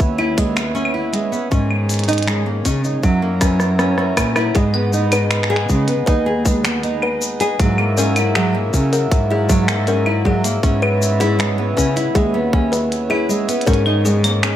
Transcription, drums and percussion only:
0.00 kick loud
0.00 cabasa soft
0.19 claves medium
0.38 kick loud
0.38 closed hi-hat medium
0.38 cabasa medium
0.57 finger snap medium
0.57 cabasa soft
0.76 cabasa soft
0.85 claves medium
1.14 closed hi-hat medium
1.33 cabasa soft
1.52 kick loud
1.52 cabasa soft
1.71 claves medium
1.89 closed hi-hat soft
1.89 cabasa medium
1.94 closed hi-hat soft
1.99 closed hi-hat medium
2.04 closed hi-hat medium
2.09 closed hi-hat medium
2.09 cabasa soft
2.13 closed hi-hat medium
2.18 closed hi-hat medium
2.23 closed hi-hat medium
2.28 finger snap medium
2.28 cabasa soft
2.65 kick medium
2.65 closed hi-hat medium
2.65 cabasa medium
2.84 cabasa soft
3.03 kick loud
3.03 cabasa soft
3.41 kick loud
3.41 cross-stick medium
3.41 closed hi-hat medium
3.41 cabasa medium
3.60 cross-stick medium
3.60 cabasa soft
3.79 cross-stick medium
3.79 cabasa soft
3.98 cross-stick medium
4.17 kick medium
4.17 cross-stick medium
4.17 closed hi-hat medium
4.17 cabasa medium
4.17 claves medium
4.36 cross-stick medium
4.36 cabasa soft
4.36 claves medium
4.55 kick loud
4.55 closed hi-hat soft
4.55 cabasa soft
4.74 claves medium
4.93 cabasa medium
5.12 closed hi-hat medium
5.12 cabasa soft
5.12 claves medium
5.31 finger snap medium
5.31 closed hi-hat soft
5.31 cabasa soft
5.43 finger snap medium
5.56 finger snap medium
5.69 kick medium
5.69 cabasa medium
5.88 closed hi-hat medium
5.88 cabasa soft
6.07 kick loud
6.07 closed hi-hat soft
6.07 cabasa soft
6.46 kick loud
6.46 cabasa medium
6.65 finger snap medium
6.65 closed hi-hat medium
6.65 cabasa soft
6.83 closed hi-hat soft
6.83 cabasa soft
7.02 claves medium
7.22 cabasa medium
7.40 closed hi-hat medium
7.40 cabasa soft
7.60 kick loud
7.60 closed hi-hat soft
7.60 cabasa soft
7.78 claves medium
7.97 cabasa medium
8.16 closed hi-hat medium
8.16 cabasa soft
8.16 claves medium
8.35 finger snap medium
8.35 closed hi-hat soft
8.35 cabasa soft
8.74 kick medium
8.74 cabasa medium
8.93 closed hi-hat medium
8.93 cabasa soft
9.12 kick loud
9.12 closed hi-hat soft
9.12 cabasa soft
9.49 kick loud
9.49 cabasa medium
9.68 finger snap medium
9.68 closed hi-hat medium
9.68 cabasa soft
9.87 closed hi-hat soft
9.87 cabasa soft
10.06 claves medium
10.25 kick medium
10.44 closed hi-hat medium
10.44 cabasa medium
10.63 kick loud
10.63 closed hi-hat soft
10.63 cabasa soft
10.83 claves medium
11.02 cabasa medium
11.21 closed hi-hat medium
11.21 cabasa soft
11.40 finger snap medium
11.40 closed hi-hat soft
11.40 cabasa soft
11.77 kick medium
11.77 cabasa medium
11.97 closed hi-hat medium
11.97 cabasa soft
12.15 kick loud
12.15 closed hi-hat soft
12.15 cabasa soft
12.53 kick loud
12.73 closed hi-hat medium
12.73 cabasa soft
12.92 closed hi-hat soft
12.92 cabasa soft
13.11 claves medium
13.30 cabasa medium
13.49 closed hi-hat medium
13.49 cabasa soft
13.61 closed hi-hat soft
13.67 kick loud
13.67 closed hi-hat soft
13.67 cabasa soft
13.73 closed hi-hat soft
13.86 claves medium
14.05 cabasa medium
14.24 closed hi-hat medium
14.24 cabasa soft
14.24 claves medium
14.43 finger snap medium
14.43 closed hi-hat soft
14.43 cabasa soft

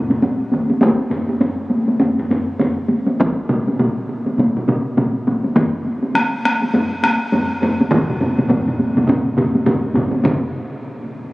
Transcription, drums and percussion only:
0.10 taiko low-mid medium
0.10 taiko mid medium
0.10 taiko high soft
0.22 taiko high medium
0.52 taiko medium
0.52 taiko high medium
0.70 taiko high medium
0.81 taiko loud
0.81 taiko high medium
1.10 taiko low-mid loud
1.10 taiko high medium
1.29 taiko high medium
1.41 taiko low-mid medium
1.41 taiko high medium
1.71 taiko high medium
1.88 taiko high medium
2.00 taiko low-mid medium
2.00 taiko high medium
2.19 taiko low-mid medium
2.31 taiko low-mid medium
2.31 taiko high medium
2.60 taiko low-mid medium
2.60 taiko high medium
2.88 taiko high medium
3.08 taiko high medium
3.20 taiko loud
3.20 taiko high medium
3.49 taiko mid loud
3.49 taiko high medium
3.67 taiko high medium
3.79 taiko mid loud
3.79 taiko high medium
4.09 taiko high medium
4.26 taiko high medium
4.38 taiko mid medium
4.38 taiko high medium
4.57 taiko mid medium
4.68 taiko mid loud
4.68 taiko high medium
4.98 taiko mid loud
4.98 taiko high medium
5.27 taiko medium
5.27 taiko high medium
5.44 taiko high medium
5.56 taiko loud
5.56 taiko low-mid loud
5.56 taiko high medium
5.85 taiko high soft
6.03 taiko high medium
6.15 taiko rim medium
6.15 taiko high medium
6.45 taiko rim medium
6.45 taiko high medium
6.62 taiko high medium
6.74 taiko low-mid loud
6.74 taiko high medium
7.03 taiko rim medium
7.03 taiko high medium
7.32 taiko low-mid loud
7.32 taiko high medium
7.62 taiko low-mid loud
7.62 taiko high medium
7.81 taiko high medium
7.91 taiko loud
7.91 taiko low-mid medium
7.91 taiko mid medium
7.91 taiko high medium
8.09 taiko low-mid medium
8.09 taiko mid medium
8.21 taiko low-mid medium
8.21 taiko mid medium
8.21 taiko high medium
8.38 taiko low-mid medium
8.38 taiko mid medium
8.38 taiko high medium
8.49 taiko medium
8.49 taiko low-mid medium
8.49 taiko mid medium
8.49 taiko high medium
8.67 taiko low-mid medium
8.67 taiko mid medium
8.80 taiko high medium
8.97 taiko low-mid medium
8.97 taiko mid medium
8.97 taiko high medium
9.07 taiko low-mid loud
9.07 taiko mid loud
9.07 taiko high medium
9.37 taiko low-mid loud
9.37 taiko mid loud
9.37 taiko high medium
9.55 taiko high medium
9.66 taiko low-mid loud
9.66 taiko mid loud
9.66 taiko high medium
9.94 taiko medium
9.94 taiko low-mid medium
9.94 taiko mid medium
9.94 taiko high medium
10.11 taiko high medium
10.24 taiko medium
10.24 taiko low-mid loud
10.24 taiko mid loud
10.24 taiko high medium

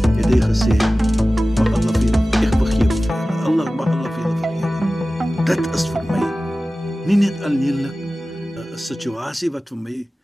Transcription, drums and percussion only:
0.04 kick loud
0.04 closed hi-hat medium
0.23 closed hi-hat medium
0.33 kick loud
0.42 closed hi-hat medium
0.61 closed hi-hat medium
0.71 kick medium
0.80 snare loud
0.80 clap medium
0.80 closed hi-hat medium
0.99 closed hi-hat soft
1.04 closed hi-hat medium
1.09 closed hi-hat medium
1.14 closed hi-hat medium
1.18 closed hi-hat medium
1.38 closed hi-hat medium
1.57 closed hi-hat medium
1.66 cross-stick loud
1.76 closed hi-hat medium
1.82 closed hi-hat medium
1.88 closed hi-hat medium
1.95 cross-stick medium
1.95 closed hi-hat medium
2.01 closed hi-hat medium
2.08 closed hi-hat medium
2.14 kick loud
2.14 closed hi-hat medium
2.33 snare loud
2.33 clap medium
2.33 closed hi-hat medium
2.52 kick loud
2.52 closed hi-hat medium
2.71 closed hi-hat medium
2.81 kick loud
2.90 closed hi-hat soft
2.90 open hi-hat medium
2.97 closed hi-hat medium
3.03 closed hi-hat medium

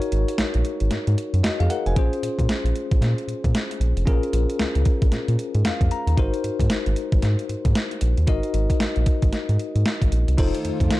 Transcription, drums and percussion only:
0.02 closed hi-hat soft
0.12 closed hi-hat medium
0.28 closed hi-hat medium
0.38 snare loud
0.38 closed hi-hat medium
0.54 closed hi-hat soft
0.65 closed hi-hat medium
0.80 closed hi-hat medium
0.91 snare medium
0.91 closed hi-hat medium
1.07 closed hi-hat soft
1.18 closed hi-hat medium
1.34 closed hi-hat soft
1.44 snare loud
1.44 closed hi-hat medium
1.60 closed hi-hat soft
1.70 closed hi-hat medium
1.86 closed hi-hat soft
1.96 kick loud
1.96 closed hi-hat medium
2.13 closed hi-hat soft
2.23 closed hi-hat medium
2.39 kick medium
2.39 closed hi-hat medium
2.49 snare loud
2.49 closed hi-hat medium
2.66 closed hi-hat soft
2.76 closed hi-hat medium
2.91 kick loud
2.91 closed hi-hat soft
3.02 snare medium
3.02 closed hi-hat medium
3.18 closed hi-hat soft
3.29 closed hi-hat medium
3.44 kick medium
3.44 closed hi-hat medium
3.55 snare loud
3.55 closed hi-hat medium
3.71 closed hi-hat soft
3.81 closed hi-hat medium
3.97 closed hi-hat soft
4.07 kick loud
4.07 closed hi-hat medium
4.23 closed hi-hat medium
4.33 closed hi-hat medium
4.50 closed hi-hat medium
4.59 snare loud
4.59 closed hi-hat medium
4.75 closed hi-hat soft
4.85 kick loud
4.85 closed hi-hat medium
5.02 kick loud
5.02 closed hi-hat soft
5.12 snare medium
5.12 closed hi-hat medium
5.28 closed hi-hat soft
5.39 closed hi-hat medium
5.55 closed hi-hat soft
5.65 snare loud
5.65 closed hi-hat medium
5.81 kick medium
5.81 closed hi-hat medium
5.91 closed hi-hat medium
6.07 closed hi-hat soft
6.17 kick loud
6.17 closed hi-hat medium
6.34 closed hi-hat medium
6.44 closed hi-hat medium
6.60 kick medium
6.60 closed hi-hat medium
6.70 snare loud
6.70 closed hi-hat medium
6.86 closed hi-hat soft
6.96 closed hi-hat medium
7.12 kick loud
7.12 closed hi-hat medium
7.22 snare medium
7.22 closed hi-hat medium
7.39 closed hi-hat soft
7.49 closed hi-hat medium
7.65 kick medium
7.65 closed hi-hat medium
7.75 snare loud
7.75 closed hi-hat medium
7.91 closed hi-hat soft
8.01 closed hi-hat medium
8.18 closed hi-hat soft
8.27 kick loud
8.27 closed hi-hat medium
8.43 closed hi-hat medium
8.54 closed hi-hat medium
8.70 kick medium
8.70 closed hi-hat medium
8.80 snare loud
8.80 closed hi-hat medium
8.96 closed hi-hat soft
9.06 kick medium
9.06 closed hi-hat medium
9.22 kick loud
9.22 closed hi-hat medium
9.33 snare medium
9.33 closed hi-hat medium
9.49 closed hi-hat soft
9.59 closed hi-hat medium
9.76 closed hi-hat soft
9.86 snare loud
9.86 closed hi-hat medium
10.02 kick medium
10.02 closed hi-hat soft
10.12 closed hi-hat medium
10.28 closed hi-hat soft
10.38 kick loud
10.38 closed hi-hat medium
10.38 crash medium
10.55 closed hi-hat medium
10.65 closed hi-hat medium
10.80 kick medium
10.80 closed hi-hat medium
10.91 snare loud
10.91 closed hi-hat medium

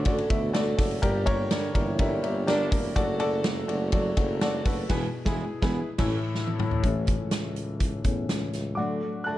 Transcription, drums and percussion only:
0.05 kick medium
0.05 ride medium
0.18 ride soft
0.30 kick medium
0.30 ride medium
0.54 snare loud
0.54 ride medium
0.78 kick loud
0.78 snare soft
0.78 open hi-hat medium
0.78 ride medium
0.91 ride soft
1.03 kick medium
1.03 hi-hat pedal medium
1.03 ride medium
1.26 kick loud
1.26 ride medium
1.51 snare loud
1.51 ride medium
1.75 kick medium
1.75 ride medium
1.99 kick medium
1.99 ride medium
2.24 ride medium
2.48 snare medium
2.48 ride medium
2.72 kick loud
2.72 open hi-hat medium
2.72 ride medium
2.96 kick medium
2.96 hi-hat pedal medium
2.96 ride medium
3.20 ride medium
3.44 snare loud
3.44 ride medium
3.69 ride medium
3.92 kick medium
3.92 ride medium
4.17 kick medium
4.17 ride medium
4.41 snare loud
4.41 ride medium
4.65 kick loud
4.65 snare soft
4.65 open hi-hat medium
4.65 ride medium
4.89 kick medium
4.89 snare medium
4.89 crash medium
5.26 kick medium
5.26 snare loud
5.62 kick loud
5.62 snare loud
5.98 kick loud
5.98 snare loud
5.98 crash medium
6.35 snare medium
6.47 high tom medium
6.59 mid tom loud
6.71 floor tom medium
6.83 kick loud
6.83 closed hi-hat medium
7.07 kick medium
7.07 closed hi-hat medium
7.31 snare loud
7.31 closed hi-hat medium
7.56 closed hi-hat medium
7.80 kick medium
7.80 closed hi-hat medium
8.04 kick medium
8.04 closed hi-hat medium
8.29 snare loud
8.29 closed hi-hat medium
8.53 snare soft
8.53 closed hi-hat medium

